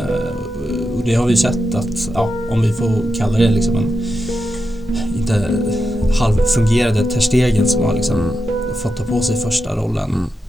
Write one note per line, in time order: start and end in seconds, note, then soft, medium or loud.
0.00 1.25 G#3 medium
0.09 0.69 B4 medium
0.69 1.29 B3 medium
1.29 3.35 F#3 medium
1.29 1.89 A#3 medium
2.19 2.79 A#4 medium
2.79 3.38 A#3 medium
3.39 5.45 F#3 medium
3.39 3.99 A#3 medium
4.29 4.89 A#4 medium
4.89 5.49 A#3 medium
5.49 7.55 G#3 medium
5.49 6.09 B3 medium
6.38 6.98 B4 medium
6.98 7.57 B3 medium
7.58 9.64 G#3 medium
7.58 8.19 B3 medium
8.48 9.08 B4 medium
9.08 9.66 B3 medium